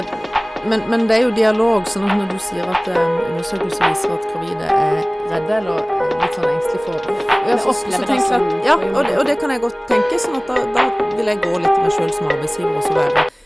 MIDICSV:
0, 0, Header, 1, 6, 480
1, 0, Start_track
1, 0, Key_signature, 5, "minor"
1, 0, Tempo, 434783
1, 1340, Time_signature, 4, 2, 24, 8
1, 14669, End_track
2, 0, Start_track
2, 0, Title_t, "Grand piano"
2, 0, Program_c, 0, 0
2, 3260, Note_on_c, 0, 71, 104
2, 3470, Note_off_c, 0, 71, 0
2, 3500, Note_on_c, 0, 70, 85
2, 3951, Note_off_c, 0, 70, 0
2, 3980, Note_on_c, 0, 68, 76
2, 4190, Note_off_c, 0, 68, 0
2, 4219, Note_on_c, 0, 67, 84
2, 4429, Note_off_c, 0, 67, 0
2, 4459, Note_on_c, 0, 68, 82
2, 5136, Note_off_c, 0, 68, 0
2, 5181, Note_on_c, 0, 67, 111
2, 5390, Note_off_c, 0, 67, 0
2, 5420, Note_on_c, 0, 68, 91
2, 5871, Note_off_c, 0, 68, 0
2, 5901, Note_on_c, 0, 70, 72
2, 6246, Note_off_c, 0, 70, 0
2, 6266, Note_on_c, 0, 68, 81
2, 6476, Note_off_c, 0, 68, 0
2, 6507, Note_on_c, 0, 67, 83
2, 6605, Note_off_c, 0, 67, 0
2, 6621, Note_on_c, 0, 71, 87
2, 7072, Note_off_c, 0, 71, 0
2, 7099, Note_on_c, 0, 71, 92
2, 7309, Note_off_c, 0, 71, 0
2, 7340, Note_on_c, 0, 70, 86
2, 7791, Note_off_c, 0, 70, 0
2, 7820, Note_on_c, 0, 68, 81
2, 8029, Note_off_c, 0, 68, 0
2, 8060, Note_on_c, 0, 67, 85
2, 8270, Note_off_c, 0, 67, 0
2, 8301, Note_on_c, 0, 68, 83
2, 8977, Note_off_c, 0, 68, 0
2, 9022, Note_on_c, 0, 67, 96
2, 9231, Note_off_c, 0, 67, 0
2, 9259, Note_on_c, 0, 68, 90
2, 9711, Note_off_c, 0, 68, 0
2, 9740, Note_on_c, 0, 70, 78
2, 10085, Note_off_c, 0, 70, 0
2, 10106, Note_on_c, 0, 68, 72
2, 10316, Note_off_c, 0, 68, 0
2, 10346, Note_on_c, 0, 70, 74
2, 10904, Note_off_c, 0, 70, 0
2, 10940, Note_on_c, 0, 71, 107
2, 11150, Note_off_c, 0, 71, 0
2, 11180, Note_on_c, 0, 70, 87
2, 11631, Note_off_c, 0, 70, 0
2, 11660, Note_on_c, 0, 68, 77
2, 11870, Note_off_c, 0, 68, 0
2, 11899, Note_on_c, 0, 67, 88
2, 12109, Note_off_c, 0, 67, 0
2, 12139, Note_on_c, 0, 68, 84
2, 12816, Note_off_c, 0, 68, 0
2, 12860, Note_on_c, 0, 67, 114
2, 13070, Note_off_c, 0, 67, 0
2, 13100, Note_on_c, 0, 68, 92
2, 13551, Note_off_c, 0, 68, 0
2, 13581, Note_on_c, 0, 70, 76
2, 13926, Note_off_c, 0, 70, 0
2, 13945, Note_on_c, 0, 68, 80
2, 14156, Note_off_c, 0, 68, 0
2, 14187, Note_on_c, 0, 67, 84
2, 14286, Note_off_c, 0, 67, 0
2, 14300, Note_on_c, 0, 71, 93
2, 14669, Note_off_c, 0, 71, 0
2, 14669, End_track
3, 0, Start_track
3, 0, Title_t, "String section"
3, 0, Program_c, 1, 48
3, 0, Note_on_c, 1, 47, 85
3, 0, Note_on_c, 1, 56, 75
3, 0, Note_on_c, 1, 63, 76
3, 0, Note_on_c, 1, 68, 95
3, 3216, Note_off_c, 1, 56, 0
3, 3260, Note_on_c, 1, 56, 78
3, 7056, Note_off_c, 1, 47, 0
3, 7056, Note_off_c, 1, 63, 0
3, 7056, Note_off_c, 1, 68, 0
3, 7100, Note_on_c, 1, 63, 79
3, 7100, Note_on_c, 1, 68, 93
3, 7101, Note_on_c, 1, 47, 84
3, 10896, Note_off_c, 1, 56, 0
3, 10902, Note_off_c, 1, 47, 0
3, 10902, Note_off_c, 1, 63, 0
3, 10902, Note_off_c, 1, 68, 0
3, 10940, Note_on_c, 1, 47, 86
3, 10940, Note_on_c, 1, 56, 78
3, 10940, Note_on_c, 1, 63, 81
3, 10940, Note_on_c, 1, 68, 96
3, 14669, Note_off_c, 1, 47, 0
3, 14669, Note_off_c, 1, 56, 0
3, 14669, Note_off_c, 1, 63, 0
3, 14669, Note_off_c, 1, 68, 0
3, 14669, End_track
4, 0, Start_track
4, 0, Title_t, "808-style bass"
4, 0, Program_c, 2, 38
4, 0, Note_on_c, 2, 32, 112
4, 111, Note_off_c, 2, 32, 0
4, 140, Note_on_c, 2, 32, 103
4, 262, Note_off_c, 2, 32, 0
4, 267, Note_on_c, 2, 32, 100
4, 606, Note_off_c, 2, 32, 0
4, 620, Note_on_c, 2, 32, 105
4, 2016, Note_off_c, 2, 32, 0
4, 2060, Note_on_c, 2, 32, 102
4, 2521, Note_off_c, 2, 32, 0
4, 2540, Note_on_c, 2, 32, 109
4, 2893, Note_off_c, 2, 32, 0
4, 2907, Note_on_c, 2, 32, 106
4, 3147, Note_on_c, 2, 35, 103
4, 3164, Note_off_c, 2, 32, 0
4, 3254, Note_off_c, 2, 35, 0
4, 3260, Note_on_c, 2, 32, 111
4, 3951, Note_off_c, 2, 32, 0
4, 3980, Note_on_c, 2, 44, 102
4, 4102, Note_off_c, 2, 44, 0
4, 4107, Note_on_c, 2, 32, 99
4, 4446, Note_off_c, 2, 32, 0
4, 4460, Note_on_c, 2, 32, 106
4, 5856, Note_off_c, 2, 32, 0
4, 5900, Note_on_c, 2, 44, 103
4, 6361, Note_off_c, 2, 44, 0
4, 6380, Note_on_c, 2, 32, 112
4, 6620, Note_on_c, 2, 39, 101
4, 6636, Note_off_c, 2, 32, 0
4, 6741, Note_off_c, 2, 39, 0
4, 6748, Note_on_c, 2, 32, 105
4, 6988, Note_on_c, 2, 39, 100
4, 7004, Note_off_c, 2, 32, 0
4, 7095, Note_off_c, 2, 39, 0
4, 7100, Note_on_c, 2, 32, 114
4, 7791, Note_off_c, 2, 32, 0
4, 7820, Note_on_c, 2, 32, 101
4, 7942, Note_off_c, 2, 32, 0
4, 7948, Note_on_c, 2, 32, 100
4, 8286, Note_off_c, 2, 32, 0
4, 8300, Note_on_c, 2, 32, 107
4, 9696, Note_off_c, 2, 32, 0
4, 9740, Note_on_c, 2, 32, 104
4, 10201, Note_off_c, 2, 32, 0
4, 10220, Note_on_c, 2, 32, 102
4, 10450, Note_off_c, 2, 32, 0
4, 10940, Note_on_c, 2, 32, 112
4, 11292, Note_off_c, 2, 32, 0
4, 11307, Note_on_c, 2, 32, 107
4, 11547, Note_on_c, 2, 44, 99
4, 11564, Note_off_c, 2, 32, 0
4, 11660, Note_on_c, 2, 32, 101
4, 11676, Note_off_c, 2, 44, 0
4, 11781, Note_off_c, 2, 32, 0
4, 12140, Note_on_c, 2, 32, 107
4, 12831, Note_off_c, 2, 32, 0
4, 12860, Note_on_c, 2, 32, 107
4, 13212, Note_off_c, 2, 32, 0
4, 13228, Note_on_c, 2, 32, 106
4, 13707, Note_on_c, 2, 44, 97
4, 13724, Note_off_c, 2, 32, 0
4, 14163, Note_off_c, 2, 44, 0
4, 14188, Note_on_c, 2, 32, 105
4, 14418, Note_off_c, 2, 32, 0
4, 14427, Note_on_c, 2, 32, 109
4, 14669, Note_off_c, 2, 32, 0
4, 14669, End_track
5, 0, Start_track
5, 0, Title_t, "Impact"
5, 0, Program_c, 3, 103
5, 10940, Note_on_c, 3, 60, 89
5, 12860, Note_off_c, 3, 60, 0
5, 14669, End_track
6, 0, Start_track
6, 0, Title_t, "Drums"
6, 27, Note_on_c, 9, 42, 73
6, 84, Note_off_c, 9, 42, 0
6, 84, Note_on_c, 9, 42, 84
6, 140, Note_on_c, 9, 36, 94
6, 194, Note_off_c, 9, 42, 0
6, 250, Note_off_c, 9, 36, 0
6, 267, Note_on_c, 9, 36, 86
6, 273, Note_on_c, 9, 42, 99
6, 378, Note_off_c, 9, 36, 0
6, 379, Note_on_c, 9, 39, 118
6, 383, Note_off_c, 9, 42, 0
6, 386, Note_on_c, 9, 42, 75
6, 490, Note_off_c, 9, 39, 0
6, 497, Note_off_c, 9, 42, 0
6, 620, Note_on_c, 9, 36, 100
6, 627, Note_on_c, 9, 42, 77
6, 730, Note_off_c, 9, 36, 0
6, 737, Note_off_c, 9, 42, 0
6, 1100, Note_on_c, 9, 42, 70
6, 1210, Note_off_c, 9, 42, 0
6, 1340, Note_on_c, 9, 42, 77
6, 1450, Note_off_c, 9, 42, 0
6, 1705, Note_on_c, 9, 42, 71
6, 1816, Note_off_c, 9, 42, 0
6, 2060, Note_on_c, 9, 36, 94
6, 2170, Note_off_c, 9, 36, 0
6, 2299, Note_on_c, 9, 39, 74
6, 2410, Note_off_c, 9, 39, 0
6, 2540, Note_on_c, 9, 36, 103
6, 2547, Note_on_c, 9, 42, 72
6, 2650, Note_off_c, 9, 36, 0
6, 2657, Note_off_c, 9, 42, 0
6, 2905, Note_on_c, 9, 42, 77
6, 2907, Note_on_c, 9, 36, 92
6, 3015, Note_off_c, 9, 42, 0
6, 3018, Note_off_c, 9, 36, 0
6, 3019, Note_on_c, 9, 39, 112
6, 3020, Note_on_c, 9, 46, 50
6, 3129, Note_off_c, 9, 39, 0
6, 3131, Note_off_c, 9, 46, 0
6, 3147, Note_on_c, 9, 42, 89
6, 3257, Note_off_c, 9, 42, 0
6, 3260, Note_on_c, 9, 36, 120
6, 3260, Note_on_c, 9, 42, 77
6, 3370, Note_off_c, 9, 36, 0
6, 3370, Note_off_c, 9, 42, 0
6, 3740, Note_on_c, 9, 42, 50
6, 3804, Note_off_c, 9, 42, 0
6, 3804, Note_on_c, 9, 42, 61
6, 3867, Note_off_c, 9, 42, 0
6, 3867, Note_on_c, 9, 42, 70
6, 3924, Note_off_c, 9, 42, 0
6, 3924, Note_on_c, 9, 42, 82
6, 3980, Note_on_c, 9, 36, 96
6, 4034, Note_off_c, 9, 42, 0
6, 4091, Note_off_c, 9, 36, 0
6, 4107, Note_on_c, 9, 36, 86
6, 4113, Note_on_c, 9, 42, 98
6, 4218, Note_off_c, 9, 36, 0
6, 4220, Note_on_c, 9, 39, 123
6, 4224, Note_off_c, 9, 42, 0
6, 4227, Note_on_c, 9, 42, 73
6, 4330, Note_off_c, 9, 39, 0
6, 4337, Note_off_c, 9, 42, 0
6, 4460, Note_on_c, 9, 36, 100
6, 4467, Note_on_c, 9, 42, 79
6, 4570, Note_off_c, 9, 36, 0
6, 4577, Note_off_c, 9, 42, 0
6, 4940, Note_on_c, 9, 42, 72
6, 5051, Note_off_c, 9, 42, 0
6, 5180, Note_on_c, 9, 42, 77
6, 5290, Note_off_c, 9, 42, 0
6, 5545, Note_on_c, 9, 42, 69
6, 5656, Note_off_c, 9, 42, 0
6, 5900, Note_on_c, 9, 36, 95
6, 6011, Note_off_c, 9, 36, 0
6, 6380, Note_on_c, 9, 36, 98
6, 6387, Note_on_c, 9, 42, 72
6, 6491, Note_off_c, 9, 36, 0
6, 6497, Note_off_c, 9, 42, 0
6, 6745, Note_on_c, 9, 42, 82
6, 6748, Note_on_c, 9, 36, 93
6, 6855, Note_off_c, 9, 42, 0
6, 6858, Note_off_c, 9, 36, 0
6, 6859, Note_on_c, 9, 39, 112
6, 6860, Note_on_c, 9, 42, 73
6, 6970, Note_off_c, 9, 39, 0
6, 6971, Note_off_c, 9, 42, 0
6, 6987, Note_on_c, 9, 42, 90
6, 7097, Note_off_c, 9, 42, 0
6, 7100, Note_on_c, 9, 36, 117
6, 7100, Note_on_c, 9, 42, 80
6, 7210, Note_off_c, 9, 36, 0
6, 7210, Note_off_c, 9, 42, 0
6, 7580, Note_on_c, 9, 42, 49
6, 7644, Note_off_c, 9, 42, 0
6, 7644, Note_on_c, 9, 42, 60
6, 7708, Note_off_c, 9, 42, 0
6, 7708, Note_on_c, 9, 42, 74
6, 7764, Note_off_c, 9, 42, 0
6, 7764, Note_on_c, 9, 42, 86
6, 7820, Note_on_c, 9, 36, 93
6, 7874, Note_off_c, 9, 42, 0
6, 7931, Note_off_c, 9, 36, 0
6, 7947, Note_on_c, 9, 36, 85
6, 7953, Note_on_c, 9, 42, 97
6, 8058, Note_off_c, 9, 36, 0
6, 8060, Note_on_c, 9, 39, 121
6, 8064, Note_off_c, 9, 42, 0
6, 8067, Note_on_c, 9, 42, 74
6, 8170, Note_off_c, 9, 39, 0
6, 8177, Note_off_c, 9, 42, 0
6, 8300, Note_on_c, 9, 36, 97
6, 8307, Note_on_c, 9, 42, 76
6, 8410, Note_off_c, 9, 36, 0
6, 8417, Note_off_c, 9, 42, 0
6, 8780, Note_on_c, 9, 42, 72
6, 8891, Note_off_c, 9, 42, 0
6, 9020, Note_on_c, 9, 42, 77
6, 9130, Note_off_c, 9, 42, 0
6, 9385, Note_on_c, 9, 42, 69
6, 9496, Note_off_c, 9, 42, 0
6, 9740, Note_on_c, 9, 36, 94
6, 9850, Note_off_c, 9, 36, 0
6, 9979, Note_on_c, 9, 39, 74
6, 10090, Note_off_c, 9, 39, 0
6, 10220, Note_on_c, 9, 36, 98
6, 10227, Note_on_c, 9, 42, 71
6, 10330, Note_off_c, 9, 36, 0
6, 10337, Note_off_c, 9, 42, 0
6, 10940, Note_on_c, 9, 36, 125
6, 10940, Note_on_c, 9, 42, 80
6, 10940, Note_on_c, 9, 49, 104
6, 11050, Note_off_c, 9, 36, 0
6, 11050, Note_off_c, 9, 42, 0
6, 11050, Note_off_c, 9, 49, 0
6, 11308, Note_on_c, 9, 36, 92
6, 11418, Note_off_c, 9, 36, 0
6, 11421, Note_on_c, 9, 42, 87
6, 11531, Note_off_c, 9, 42, 0
6, 11659, Note_on_c, 9, 37, 91
6, 11666, Note_on_c, 9, 42, 84
6, 11770, Note_off_c, 9, 37, 0
6, 11777, Note_off_c, 9, 42, 0
6, 11899, Note_on_c, 9, 39, 125
6, 12009, Note_off_c, 9, 39, 0
6, 12140, Note_on_c, 9, 36, 106
6, 12250, Note_off_c, 9, 36, 0
6, 12265, Note_on_c, 9, 42, 63
6, 12375, Note_off_c, 9, 42, 0
6, 12619, Note_on_c, 9, 37, 94
6, 12620, Note_on_c, 9, 42, 75
6, 12729, Note_off_c, 9, 37, 0
6, 12730, Note_off_c, 9, 42, 0
6, 12746, Note_on_c, 9, 42, 91
6, 12856, Note_off_c, 9, 42, 0
6, 12859, Note_on_c, 9, 36, 121
6, 12859, Note_on_c, 9, 42, 81
6, 12970, Note_off_c, 9, 36, 0
6, 12970, Note_off_c, 9, 42, 0
6, 13228, Note_on_c, 9, 36, 92
6, 13338, Note_off_c, 9, 36, 0
6, 13341, Note_on_c, 9, 42, 92
6, 13451, Note_off_c, 9, 42, 0
6, 13580, Note_on_c, 9, 37, 97
6, 13586, Note_on_c, 9, 42, 82
6, 13690, Note_off_c, 9, 37, 0
6, 13697, Note_off_c, 9, 42, 0
6, 14187, Note_on_c, 9, 42, 53
6, 14188, Note_on_c, 9, 36, 87
6, 14262, Note_off_c, 9, 42, 0
6, 14262, Note_on_c, 9, 42, 53
6, 14298, Note_off_c, 9, 36, 0
6, 14300, Note_off_c, 9, 42, 0
6, 14300, Note_on_c, 9, 42, 47
6, 14342, Note_off_c, 9, 42, 0
6, 14342, Note_on_c, 9, 42, 54
6, 14380, Note_off_c, 9, 42, 0
6, 14380, Note_on_c, 9, 42, 62
6, 14427, Note_on_c, 9, 36, 93
6, 14460, Note_off_c, 9, 42, 0
6, 14460, Note_on_c, 9, 42, 75
6, 14538, Note_off_c, 9, 36, 0
6, 14539, Note_on_c, 9, 37, 92
6, 14539, Note_on_c, 9, 39, 114
6, 14540, Note_off_c, 9, 42, 0
6, 14540, Note_on_c, 9, 42, 78
6, 14649, Note_off_c, 9, 37, 0
6, 14649, Note_off_c, 9, 39, 0
6, 14651, Note_off_c, 9, 42, 0
6, 14669, End_track
0, 0, End_of_file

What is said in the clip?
jeg men, men, det er jo dialog. sånn at når du sier at um, undersøkelser viser at gravide er redde eller uh, litt sånn engstelige for ja, ja, så, så, så tenker at, ja, og det, og det, kan jeg godt tenke. sånn at da, da vil jeg gå litt i meg sjøl som arbeidsgiver og så være